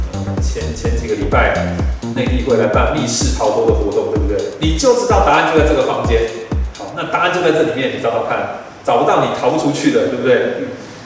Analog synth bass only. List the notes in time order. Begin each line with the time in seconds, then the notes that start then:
0.14 G2
0.27 G2
0.37 D#1
0.61 D#2
0.74 D#1
0.85 D#1
0.98 D#2
1.22 F1
1.56 F2
2.03 A#2
2.16 A#2
2.50 A#2
2.97 A#2